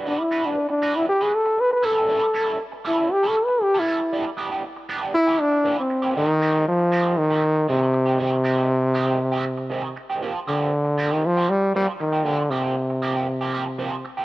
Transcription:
<<
  \new Staff \with { instrumentName = "Trombone" } { \time 4/4 \key g \lydian \tempo 4 = 118 d'16 e'8 d'8 d'8 e'16 g'16 gis'16 a'8 b'16 b'16 a'8~ | a'4 r8 e'8 \tuplet 3/2 { g'8 a'8 b'8 g'8 e'4~ } | e'16 r4. r16 e'8 d'8. c'8. | \key f \dorian ees4 f4 ees4 c4 |
c2.~ c8 r8 | r8 d4~ d16 ees16 f8 g8 g8 ees8 | d8 c2. r8 | }
  \new Staff \with { instrumentName = "Clean electric guitar" } { \time 4/4 \key g \lydian <g d' fis' b'>16 r16 <g d' fis' b'>16 <g d' fis' b'>16 r8 <g d' fis' b'>16 <g d' fis' b'>16 r16 <g d' fis' b'>16 r4 <g cis' e' a'>16 <g cis' e' a'>16 | <g cis' e' a'>16 r16 <g cis' e' a'>16 <g cis' e' a'>16 r8 <g cis' e' a'>16 <g cis' e' a'>16 r16 <g cis' e' a'>16 r8. <g cis' e' a'>16 <g cis' e' a'>16 r16 | <g b d' g'>16 r16 <g b d' g'>16 <g b d' g'>16 r8 <g b d' g'>16 <g b d' g'>16 r16 <e bes cis' g'>16 r8 <e bes cis' g'>16 r8 <e bes cis' g'>16 | \key f \dorian <ees aes c' g'>16 r16 <ees aes c' g'>16 <ees aes c' g'>16 r8 <ees aes c' g'>16 <ees aes c' g'>16 r16 <ees aes c' g'>16 r8 <ees aes c' g'>16 r8 <ees aes c' g'>16 |
<ees aes c' g'>16 r16 <ees aes c' g'>16 <ees aes c' g'>16 r8 <ees aes c' g'>16 <ees aes c' g'>16 r16 <ees aes c' g'>16 r8 <ees aes c' g'>16 r8 <ees aes c' g'>16 | <f bes c' g'>16 r16 <f bes c' g'>16 <f bes c' g'>16 r8 <f bes c' g'>16 <f bes c' g'>16 r16 <f bes c' g'>16 r8 <f bes c' g'>16 r8 <f bes c' g'>16 | <f bes c' g'>16 r16 <f bes c' g'>16 <f bes c' g'>16 r8 <f bes c' g'>16 <f bes c' g'>16 r16 <f bes c' g'>16 <f bes c' g'>16 r16 <f bes c' g'>16 r8 <f bes c' g'>16 | }
>>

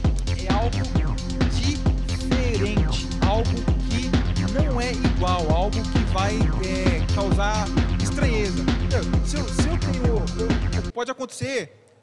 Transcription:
<<
  \new Staff \with { instrumentName = "Synth drone" } { \clef bass \time 4/4 \key c \phrygian \tempo 4 = 132 <f c'>1~ | <f c'>1~ | <f c'>1~ | <f c'>1~ |
<f c'>1~ | <f c'>1 | }
  \new Staff \with { instrumentName = "Acid bass" } { \clef bass \time 4/4 \key c \phrygian f,16 r16 f,16 r16 f,16 f,16 g,16 r16 ees16 g,16 r8 f,16 f,16 f,16 r16 | f,16 r16 f,16 r16 f,16 f,16 g,16 r16 ees16 g,16 r8 f,16 f,16 f,16 r16 | f,16 r16 f,16 r16 f,16 f,16 g,16 r16 ees16 g,16 r8 f,16 f,16 f,16 r16 | f,16 r16 f,16 r16 f,16 f,16 g,16 r16 ees16 g,16 r8 f,16 f,16 f,16 r16 |
f,16 r16 f,16 r16 f,16 f,16 g,16 r16 ees16 g,16 r8 f,16 f,16 f,16 r16 | f,16 r16 f,16 r16 f,16 f,16 g,16 r16 ees16 g,16 r8 f,16 f,16 f,16 r16 | }
  \new Staff \with { instrumentName = "Sub bass" } { \clef bass \time 4/4 \key c \phrygian r8 f,,16 f,,16 r8 f,,16 f,,16 r8 f,,16 f,,16 r8 f,,16 f,,16 | r8 f,,16 f,,16 r8 f,,16 f,,16 r8 f,,16 f,,16 r8 f,,16 f,,16 | r8 f,,16 f,,16 r8 f,,16 f,,16 r8 f,,16 f,,16 r8 f,,16 f,,16 | r8 f,,16 f,,16 r8 f,,16 f,,16 r8 f,,16 f,,16 r8 f,,16 f,,16 |
r8 f,,16 f,,16 r8 f,,16 f,,16 r8 f,,16 f,,16 r8 f,,16 f,,16 | r8 f,,16 f,,16 r8 f,,16 f,,16 r8 f,,16 f,,16 r8 f,,16 f,,16 | }
  \new DrumStaff \with { instrumentName = "Drums" } \drummode { \time 4/4 <hh bd cymr tamb>16 <cymr tamb>16 <hho cymr tamb>16 <hh cymr tamb>16 <hh bd cymr sn>16 <cymr tamb>16 <hho cymr tamb>16 <hh cymr tamb>16 <hh bd cymr>16 <cymr tamb>16 <hho cymr tamb>16 <hh cymr tamb>16 <hh bd cymr sn tamb>16 <cymr tamb>16 <hho cymr tamb>16 <hh cymr tamb>16 | <hh bd cymr tamb>16 <cymr tamb>16 <hho cymr tamb>16 <hh cymr tamb>16 <hh bd cymr sn tamb>16 <cymr tamb>16 <hho cymr tamb>16 <hh cymr tamb>16 <hh bd cymr tamb>16 <cymr tamb>16 <hho cymr tamb>16 <hh cymr tamb>16 <hh bd cymr sn tamb>16 <cymr tamb>16 <hho cymr tamb>16 <hh cymr tamb>16 | <hh bd cymr tamb>16 <cymr tamb>16 <hho cymr tamb>16 <hh cymr tamb>16 <hh bd cymr sn>16 <cymr tamb>16 <hho cymr tamb>16 <hh cymr tamb>16 <hh bd cymr tamb>16 <cymr tamb>16 <hho cymr tamb>16 <hh cymr tamb>16 <hh bd cymr sn tamb>16 <cymr tamb>16 <hho cymr tamb>16 <hh cymr tamb>16 | <hh bd cymr tamb>16 <cymr tamb>16 <hho cymr tamb>16 <hh cymr tamb>16 <hh bd cymr sn tamb>16 <cymr tamb>16 <hho cymr tamb>16 <hh cymr tamb>16 <hh bd cymr tamb>16 <cymr tamb>16 <hho cymr tamb>16 <hh cymr tamb>16 <hh bd cymr sn tamb>16 <cymr tamb>16 <hho cymr tamb>16 <hh cymr tamb>16 |
<hh bd cymr tamb>16 <cymr tamb>16 <hho cymr tamb>16 <hh cymr tamb>16 <hh bd cymr sn tamb>16 <cymr tamb>16 <hho cymr tamb>16 <hh cymr tamb>16 <hh bd cymr tamb>16 <cymr tamb>16 <hho cymr tamb>16 <hh cymr tamb>16 <hh bd cymr sn tamb>16 <cymr tamb>16 <hho cymr tamb>16 <hh cymr tamb>16 | <hh bd cymr tamb>16 <cymr tamb>16 <hho cymr tamb>16 <hh cymr tamb>16 <hh bd cymr sn tamb>16 <cymr tamb>16 <hho cymr tamb>16 <hh cymr tamb>16 <hh bd cymr tamb>16 <cymr tamb>16 <hho cymr tamb>16 <hh cymr tamb>16 <hh bd cymr sn tamb>16 <cymr tamb>16 <hho cymr tamb>16 <hh cymr tamb>16 | }
>>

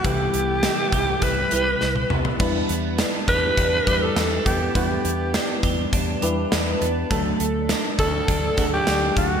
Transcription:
<<
  \new Staff \with { instrumentName = "Alto saxophone" } { \time 4/4 \key e \minor \tempo 4 = 102 g'2 b'4. r8 | r4. b'4~ b'16 a'8. g'8 | g'4. r2 r8 | r4. a'4~ a'16 g'8. fis'8 | }
  \new Staff \with { instrumentName = "Clean electric guitar" } { \time 4/4 \key e \minor <e b e' g'>8 b8 e'8 g'8 e'8 g'8 e'8 b8 | b8 b8 d'8 g'8 d'8 g'8 c'16 d'16 b8 | b8 b8 d'8 g'8 d'8 g'8 d'8 b8 | a8 a8 d'8 fis'8 d'8 fis'8 d'8 a8 | }
  \new Staff \with { instrumentName = "FM electric piano" } { \time 4/4 \key e \minor <c g e' b'>4. r4 <c g e' b'>4 r8 | <g d' e' b'>4. r4 <g d' e' b'>4 r8 | <g d' e' b'>4. r4 <g d' e' b'>4 r8 | <fis a d' a'>4. r4 <d a d' gis' a'>4 r8 | }
  \new Staff \with { instrumentName = "Fingered electric bass" } { \clef bass \time 4/4 \key e \minor c,8 c,8. r16 c,8 c,8 c,8 c,8 c,8 | e,8 e,8. r16 e,8 e,8 e,8 e,8 e,8 | e,8 e,8. r16 e,8 e,8 e,8 e,8 e,8 | d,8 d,8. r16 d,8 d,8 d,8 d,8 d,8 | }
  \new DrumStaff \with { instrumentName = "Drums" } \drummode { \time 4/4 <hh bd>8 hh8 <hh sn>8 <hh bd>8 <hh bd>8 hh8 sn16 tommh16 toml16 tomfh16 | <cymc bd>8 hh8 <hh sn>8 <hh bd>8 <hh bd>8 <hh bd>8 <hh sn>8 <hh bd>8 | <hh bd>8 hh8 <hh sn>8 <hh bd>8 <hh bd>8 hh8 <hh sn>8 hh8 | <hh bd>8 hh8 <hh sn>8 <hh bd>8 <hh bd>8 <hh bd>8 <hh sn>8 <hh bd>8 | }
>>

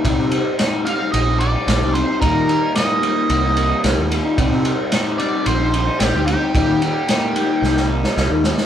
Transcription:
<<
  \new Staff \with { instrumentName = "Lead electric guitar" } { \time 4/4 \key c \minor \tempo 4 = 111 r4. f''8 ees''8 d''4 c''8 | bes'4 ees''2 r4 | r4. d''8 c''4 g'8 g'8~ | g'2~ g'8 r4. | }
  \new Staff \with { instrumentName = "Harmonium" } { \time 4/4 \key c \minor << { <c' g'>1 | <bes g'>1 | <c' g'>1 | <bes g'>1 | } \\ { ees'1~ | ees'1~ | ees'1~ | ees'1 | } >> }
  \new Staff \with { instrumentName = "Harmonium" } { \clef bass \time 4/4 \key c \minor g1 | g1~ | g1~ | g1 | }
  \new Staff \with { instrumentName = "Clean electric guitar" } { \time 4/4 \key c \minor <c g c' ees'>8 <c g c' ees'>8 <c g c' ees'>8 <c g c' ees'>16 <g c' ees'>8 <g c' ees'>16 <c g c' ees'>16 <g c' ees'>16 <c g c' ees'>16 <g c' ees'>16 <c g c' ees'>16 <g c' ees'>16 | <ees g bes ees'>8 <ees g bes ees'>8 <ees g bes ees'>8 <ees g bes ees'>16 <g bes ees'>8 <g bes ees'>16 <ees g bes ees'>16 <g bes ees'>16 <ees g bes ees'>16 <g bes ees'>16 <ees g bes ees'>16 <g bes ees'>16 | <c g c' ees'>8 <c g c' ees'>8 <c g c' ees'>8 <c g c' ees'>16 <g c' ees'>8 <g c' ees'>16 <c g c' ees'>16 <g c' ees'>16 <c g c' ees'>16 <g c' ees'>16 <c g c' ees'>16 <g c' ees'>16 | <ees g bes ees'>8 <ees g bes ees'>8 <ees g bes ees'>8 <ees g bes ees'>16 <g bes ees'>8 <g bes ees'>16 <ees g bes ees'>16 <g bes ees'>16 <ees g bes ees'>16 <g bes ees'>16 <ees g bes ees'>16 <g bes ees'>16 | }
  \new Staff \with { instrumentName = "Picked electric bass" } { \clef bass \time 4/4 \key c \minor c,16 c8 r4 r16 bes,,4 bes,,16 c,8 r16 | ees,16 ees8 r4 r16 c,4 c,16 ees,8 r16 | c,16 c8 r4 r16 bes,,4 bes,,16 d,8 r16 | ees,16 ees8 r4 r16 c,4 c,16 ees,8 r16 | }
  \new DrumStaff \with { instrumentName = "Drums" } \drummode { \time 4/4 <bd cymr>8 cymr8 <cymr sn>8 cymr8 cymr8 cymr8 <cymr sn>8 cymr8 | <bd cymr>8 cymr8 <cymr sn>8 cymr8 cymr8 cymr8 <cymr sn>8 cymr8 | <bd cymr>8 cymr8 <cymr sn>8 cymr8 cymr8 cymr8 <cymr sn>8 cymr8 | <bd cymr>8 cymr8 <cymr sn>8 cymr8 sn16 sn8 sn16 sn8 sn16 sn16 | }
>>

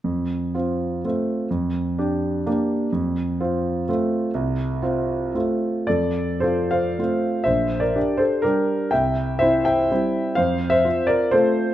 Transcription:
\new Staff \with { instrumentName = "Grand piano" } { \time 3/4 \key f \major \tempo 4 = 124 << { r2. | r2. | r2. | r2. |
<a' d''>4 <a' c''>8 <c'' f''>4. | <c'' e''>8. <bes' d''>8. <a' c''>8 <g' bes'>4 | <e'' g''>4 <c'' e''>8 <e'' g''>4. | <c'' f''>8. <c'' e''>8. <bes' d''>8 <a' c''>4 | } \\ { f,4 <c' f'>4 <a c' f'>4 | f,4 <d' g'>4 <bes d' g'>4 | f,4 <c' f'>4 <a c' f'>4 | c,4 <c' f'>4 <a c' f'>4 |
f,4 <c' f'>4 <a c' f'>4 | bes,,4 <d' g'>4 <g d'>4 | c,4 <c' e'>4 <g c' e'>4 | f,4 <c' f'>4 <a c' f'>4 | } >> }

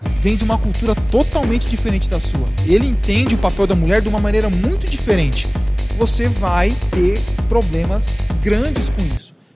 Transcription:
<<
  \new Staff \with { instrumentName = "Analog synth bass" } { \clef bass \time 4/4 \key f \dorian \tempo 4 = 131 r16 g,,16 g,,16 g,,16 r16 g,,16 g,,16 g,,16 r16 f,,16 f,,16 f,,16 r16 g,,16 g,,16 g,,16 | r16 g,,16 g,,16 g,,16 r16 g,,16 g,16 g,,16 r16 g,,16 g,,16 g,16 r16 d,,16 d,,16 d,,16 | r16 g,,16 g,,16 g,,16 r16 g,,16 g,,16 g,,16 r16 f,,16 f,,16 f,,16 r16 g,,16 g,,16 g,,16 | r16 g,,16 g,,16 g,,16 r16 g,,16 g,16 g,,16 r16 aes,,16 aes,,16 aes,,16 r16 g,,16 g,,16 g,,16 |
r16 g,,16 g,,16 g,,16 r16 g,,16 g,,16 g,,16 r16 f,,16 f,,16 f,,16 r16 g,,16 g,,16 g,,16 | }
  \new DrumStaff \with { instrumentName = "Drums" } \drummode { \time 4/4 <cymc hh bd cymr tamb>16 <hh cymr>16 <hho cymr tamb>16 <hh cymr tamb>16 <hh bd cymr tamb>16 <hh cymr>16 <hho cymr tamb>16 <hh cymr tamb>16 <hh bd cymr tamb>16 <hh cymr>16 <hho cymr tamb>16 <hh cymr tamb>16 <hh bd cymr sn tamb>16 <hh cymr>16 <hho cymr tamb>16 <hh cymr tamb>16 | <hh bd cymr tamb>16 <hh cymr>16 <hho cymr tamb>16 <hh cymr tamb>16 <hh bd cymr tamb>16 <hh cymr>16 <hho cymr tamb>16 <hh cymr tamb>16 <hh bd cymr tamb>16 <hh cymr>16 <hho cymr tamb>16 <hh cymr tamb>16 <hh bd cymr sn>16 <hh cymr>16 <hho cymr tamb>16 <hh cymr tamb>16 | <hh bd cymr tamb>16 <hh cymr>16 <hho cymr tamb>16 <hh cymr tamb>16 <hh bd cymr tamb>16 <hh cymr>16 <hho cymr tamb>16 <hh cymr tamb>16 <hh bd cymr tamb>16 <hh cymr>16 <hho cymr tamb>16 <hh cymr tamb>16 <hh bd cymr sn tamb>16 <hh cymr>16 <hho cymr tamb>16 <hh cymr tamb>16 | <hh bd cymr tamb>16 <hh cymr>16 <hho cymr tamb>16 <hh cymr tamb>16 <hh bd cymr tamb>16 <hh cymr>16 <hho cymr tamb>16 <hh cymr tamb>16 <hh bd cymr tamb>16 <hh cymr>16 <hho cymr tamb>16 <hh cymr tamb>16 <hh bd cymr sn tamb>16 <hh cymr>16 <hho cymr tamb>16 <hh cymr tamb>16 |
<hh bd cymr tamb>16 <hh cymr>16 <hho cymr tamb>16 <hh cymr tamb>16 <hh bd cymr tamb>16 <hh cymr>16 <hho cymr tamb>16 <hh cymr tamb>16 <hh bd cymr tamb>16 <hh cymr>16 <hho cymr tamb>16 <hh cymr tamb>16 <hh bd cymr sn tamb>16 <hh cymr>16 <hho cymr tamb>16 <hh cymr tamb>16 | }
>>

